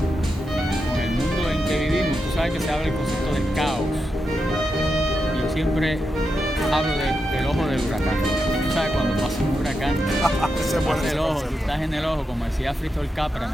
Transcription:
0.00 tuba C2, upright piano C4 D#4 G4, kick
0.23 snare
0.36 upright piano C4 D#4 G4
0.47 tuba G2, violin D#5, kick
0.58 violin F#5
0.69 upright piano C4 D#4, violin G5 A5, snare
0.73 upright piano G4
0.83 violin D#5
0.95 tuba C2, upright piano C4 D#4 G4, violin D5, kick
1.19 violin C5, snare
1.29 upright piano C4 D#4 G4, violin D5
1.42 tuba G2, violin D#5, kick, snare
1.65 upright piano C4 D#4 F#4, snare
1.89 tuba C2, upright piano A#3 D#4 G4, violin D#5, kick, snare
2.03 violin D5
2.12 violin C5, snare
2.25 upright piano A#3 D#4 G4
2.37 tuba A#1, kick
2.49 snare
2.60 upright piano A#3 D#4 A4, violin A#4, snare
2.84 tuba C2, upright piano C4 D#4 G4, violin C5, kick
3.08 snare
3.19 upright piano C4 D#4 G4
3.31 tuba G2, kick, snare
3.54 upright piano C4 D#4 A#4, snare
3.66 snare
3.76 tuba D#2, upright piano A#3 D#4 G4
4.12 upright piano A#3 D#4 G4
4.24 tuba A#1, accordion A#4, violin A#4
4.37 accordion C5, violin C5
4.48 upright piano A#3 D#4 G4, accordion D#5, violin D#5
4.71 tuba D#2, upright piano A#3 D#4 G4, accordion D#5, violin D#5
5.07 upright piano A#3 D#4 G4
5.13 accordion D5
5.19 tuba A#1, accordion C5
5.41 upright piano A#3 D#4 G4
5.64 tuba D#2, upright piano A#3 D#4 G4
5.99 upright piano A#3 D#4 G4
6.14 tuba A#1, accordion A#4, violin A#4
6.23 accordion C5, violin C5
6.34 upright piano A#3 D#4 G4, accordion D5, violin D5
6.56 tuba D#2, upright piano A#3 D#4 G4, accordion D#5
6.61 violin D#5
6.81 accordion F#5, violin F#5
6.93 upright piano A#3 D#4 G4, accordion A5
7.04 tuba A#1, accordion G5, violin G5
7.29 tuba C2, upright piano A#3 D#4 G4
7.52 tuba C2, upright piano C4 D#4 G4, kick
7.77 snare
7.86 upright piano C4 D#4 G4
7.98 tuba G2, accordion A#4, violin A#4, kick
8.10 accordion C5, violin C5
8.22 upright piano C4 D#4 G4, accordion D#5, violin D#5, snare
8.36 snare
8.45 tuba C2, upright piano C4 D#4 G4, accordion D#5, violin D#5, kick
8.54 violin F#5
8.60 accordion D#5, violin D#5
8.70 snare
8.79 upright piano C4 D#4 G4
8.94 tuba G2, accordion C5, kick
9.15 upright piano C4 D#4 G4, snare
9.29 snare
9.38 tuba C2, upright piano C4 D#4 G4, kick
9.53 snare
9.65 snare
9.73 upright piano C4 D#4 G4
9.85 tuba G2, violin A#4, accordion A#4, kick
9.98 accordion C5, violin C5
10.08 upright piano C4 D#4 G4, violin D5, accordion D5, snare
10.22 snare
10.30 tuba C2, upright piano C4 D#4 G4, violin C5, accordion C5, kick
10.39 accordion D5
10.48 accordion C5
10.56 tuba A1, accordion D5, snare
10.64 upright piano C4 D#4, accordion C5
10.68 upright piano G4, accordion D5
10.78 tuba A#1, accordion C5, kick, snare
11.01 tuba C2, upright piano C4 D#4 G4, snare

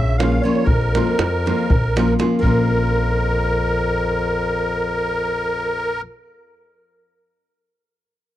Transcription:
Already playing: upright bass A#1, bassoon C#3, accordion E5
0.17 bassoon C#3, nylon-string guitar F3 A#3 C#4, accordion F5, davul high
0.22 nylon-string guitar F4
0.32 davul high
0.41 bassoon A#2, nylon-string guitar F3 A#3 C#4, accordion C#5
0.45 nylon-string guitar F4
0.55 davul high
0.64 upright bass A#1, bassoon F2, accordion A#4, davul low
0.81 davul high
0.95 nylon-string guitar F3 A#3 C#4 F4, davul high
1.07 davul high
1.19 upright bass F2, davul high
1.46 nylon-string guitar F3 A#3 C#4 F4, davul high
1.59 davul high
1.70 upright bass A#1, davul low
1.96 nylon-string guitar F3 A#3 C#4 F4, davul high
2.08 davul high
2.19 nylon-string guitar F3 A#3 C#4 F4, davul high
2.39 upright bass A#1, nylon-string guitar F3 A#3, accordion A#4
2.43 bassoon F2, nylon-string guitar C#4 F4, davul low

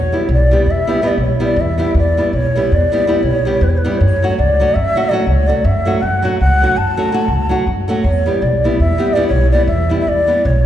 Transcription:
Already playing: upright bass E2, ney C#5
0.12 nylon-string guitar G3 B3 E4 G4
0.29 upright bass B1
0.33 ney D5
0.51 nylon-string guitar G3 B3 E4 G4
0.66 upright bass E2
0.70 ney E5
0.87 nylon-string guitar G3 B3 E4 G4
1.02 nylon-string guitar G3 B3 E4 G4
1.07 ney D5
1.18 upright bass B1, ney C#5
1.40 nylon-string guitar G3 B3 E4 G4
1.44 ney D5
1.56 upright bass E2, ney E5
1.78 nylon-string guitar G3 B3 E4 G4
1.94 upright bass E2, ney D5
2.17 nylon-string guitar G3 B3 E4 G4
2.33 upright bass B1, ney C#5
2.56 nylon-string guitar G3 B3 E4 G4
2.72 upright bass E2, ney D5
2.92 nylon-string guitar G3 B3 E4 G4
3.07 nylon-string guitar G3 B3 E4 G4
3.22 upright bass B1, ney C#5
3.45 nylon-string guitar G3 B3 E4 G4
3.61 upright bass E2, ney B4
3.69 ney C#5
3.77 ney B4
3.84 nylon-string guitar G3 B3 E4 G4
3.98 upright bass F#2, ney C#5
4.22 nylon-string guitar F#3 A3 C#4 F#4
4.37 upright bass C#2, ney D5
4.60 nylon-string guitar F#3 A3 C#4 F#4
4.74 upright bass F#2, ney E5
4.95 nylon-string guitar F#3 A3 C#4 F#4
5.09 nylon-string guitar F#3 A3 C#4, ney D5
5.13 nylon-string guitar F#4
5.20 ney D5
5.25 upright bass C#2, ney C#5
5.47 nylon-string guitar F#3 A3 C#4 F#4, ney D5
5.64 upright bass F#2, ney E5
5.85 nylon-string guitar F#3 A3 C#4 F#4
6.01 upright bass F#2, ney F#5
6.22 nylon-string guitar F#3 A3 C#4 F#4
6.39 upright bass C#2, ney F#5
6.62 nylon-string guitar F#3 A3 C#4 F#4
6.77 upright bass F#2, ney A5
6.97 nylon-string guitar F#3 A3 C#4 F#4
7.12 nylon-string guitar F#3 A3 C#4 F#4
7.28 upright bass C#2
7.49 nylon-string guitar F#3 A3 C#4 F#4
7.67 upright bass F#2
7.88 nylon-string guitar F#3 A3 C#4 F#4
8.03 upright bass E2, ney C#5
8.26 nylon-string guitar G3 B3 E4 G4
8.42 upright bass B1, ney D5
8.64 nylon-string guitar G3 B3 E4 G4
8.79 upright bass E2, ney E5
8.98 nylon-string guitar G3 B3 E4 G4
9.13 nylon-string guitar G3 B3, ney D5
9.17 nylon-string guitar E4 G4
9.28 upright bass B1, ney C#5
9.51 nylon-string guitar G3 B3 E4 G4, ney D5
9.66 upright bass E2, ney E5
9.89 nylon-string guitar G3 B3 E4 G4
10.00 ney E5
10.07 upright bass E2, ney D5
10.27 nylon-string guitar G3 B3 E4 G4
10.45 upright bass B1, ney C#5

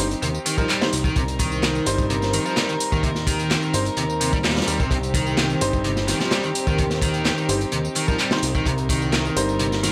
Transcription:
Already playing: string section C4 D#4 G4
0.00 analog synth bass G1
0.11 closed hi-hat, tambourine
0.22 analog synth bass D#2, overdriven electric guitar C3, closed hi-hat, tambourine
0.34 tambourine
0.46 overdriven electric guitar D#3, closed hi-hat, open hi-hat, tambourine
0.58 overdriven electric guitar F3, grand piano G3 D#4 A#4, kick, tambourine
0.69 overdriven electric guitar G3, clap, closed hi-hat, tambourine
0.81 overdriven electric guitar D#3, grand piano G3 D#4 C5, snare, tambourine
0.93 analog synth bass C2, snare, closed hi-hat, open hi-hat, tambourine
1.04 overdriven electric guitar D#3, kick, tambourine
1.16 analog synth bass C2, overdriven electric guitar C3, string section A#4, kick, closed hi-hat, tambourine
1.28 closed hi-hat, tambourine
1.39 overdriven electric guitar D#3, kick, closed hi-hat, open hi-hat, tambourine
1.52 tambourine
1.63 snare, clap, closed hi-hat, tambourine
1.75 tambourine
1.86 analog synth bass G1, grand piano G3 D#4 C5, closed hi-hat, open hi-hat, tambourine
1.98 kick, tambourine
2.10 overdriven electric guitar C3, closed hi-hat, tambourine
2.22 snare, tambourine
2.33 overdriven electric guitar D#3, open hi-hat, tambourine
2.45 overdriven electric guitar F3, tambourine
2.57 overdriven electric guitar G3, snare, clap, closed hi-hat, tambourine
2.69 overdriven electric guitar D#3, closed hi-hat, tambourine
2.80 closed hi-hat, open hi-hat, tambourine
2.92 analog synth bass D#2, overdriven electric guitar D#3, kick, tambourine
3.03 overdriven electric guitar C3, kick, closed hi-hat, tambourine
3.15 snare, tambourine
3.27 overdriven electric guitar D#3, kick, closed hi-hat, open hi-hat, tambourine
3.39 closed hi-hat, tambourine
3.51 snare, clap, closed hi-hat, tambourine
3.63 tambourine
3.73 analog synth bass G1, grand piano G3 D#4 C5, closed hi-hat, open hi-hat, tambourine
3.85 closed hi-hat, tambourine
3.97 analog synth bass D#2, overdriven electric guitar C3, closed hi-hat, tambourine
4.10 tambourine
4.21 overdriven electric guitar C3, closed hi-hat, open hi-hat, tambourine
4.33 overdriven electric guitar G3, kick, tambourine
4.44 overdriven electric guitar G3, snare, clap, closed hi-hat, tambourine
4.50 snare, closed hi-hat
4.56 overdriven electric guitar G3, snare, closed hi-hat, tambourine
4.62 snare, closed hi-hat
4.68 analog synth bass D#2, overdriven electric guitar G3, snare, closed hi-hat, open hi-hat, tambourine
4.80 overdriven electric guitar C3, kick, tambourine
4.91 analog synth bass C2, overdriven electric guitar C3, string section G4, kick, closed hi-hat, tambourine
5.03 closed hi-hat, tambourine
5.14 overdriven electric guitar D#3, kick, closed hi-hat, open hi-hat, tambourine
5.27 tambourine
5.37 snare, clap, closed hi-hat, tambourine
5.50 tambourine
5.61 analog synth bass G1, grand piano G3 D#4 C5, closed hi-hat, open hi-hat, tambourine
5.73 kick, tambourine
5.84 overdriven electric guitar C3, closed hi-hat, tambourine
5.96 snare, tambourine
6.08 overdriven electric guitar D#3, snare, closed hi-hat, open hi-hat, tambourine
6.20 overdriven electric guitar F3, snare, tambourine
6.31 overdriven electric guitar G3, snare, clap, closed hi-hat, tambourine
6.43 overdriven electric guitar D#3, closed hi-hat, tambourine
6.55 closed hi-hat, open hi-hat, tambourine
6.67 analog synth bass D#2, overdriven electric guitar D#3, kick, tambourine
6.78 overdriven electric guitar C3, kick, closed hi-hat, tambourine
6.90 snare, tambourine
7.02 overdriven electric guitar D#3, kick, closed hi-hat, open hi-hat, tambourine
7.14 closed hi-hat, tambourine
7.25 snare, clap, closed hi-hat, tambourine
7.38 tambourine
7.49 analog synth bass G1, grand piano G3 D#4 C5, closed hi-hat, open hi-hat, tambourine
7.61 closed hi-hat, tambourine
7.72 analog synth bass D#2, overdriven electric guitar C3, closed hi-hat, tambourine
7.85 tambourine
7.95 overdriven electric guitar D#3, closed hi-hat, open hi-hat, tambourine
8.08 overdriven electric guitar F3, grand piano G3 D#4 A#4, kick, tambourine
8.19 overdriven electric guitar G3, clap, closed hi-hat, tambourine
8.31 overdriven electric guitar D#3, grand piano G3 D#4 C5, snare, tambourine
8.42 analog synth bass C2, snare, closed hi-hat, open hi-hat, tambourine
8.55 overdriven electric guitar D#3, kick, tambourine
8.65 analog synth bass C2, overdriven electric guitar C3, string section A#4, kick, closed hi-hat, tambourine
8.78 closed hi-hat, tambourine
8.89 overdriven electric guitar D#3, kick, closed hi-hat, open hi-hat, tambourine
9.02 tambourine
9.12 snare, clap, closed hi-hat, tambourine
9.25 tambourine
9.37 analog synth bass G1, grand piano G3 D#4 C5, open hi-hat, tambourine
9.49 tambourine
9.59 overdriven electric guitar C3, closed hi-hat, tambourine
9.72 snare, tambourine
9.83 overdriven electric guitar D#3, snare, closed hi-hat, open hi-hat, tambourine

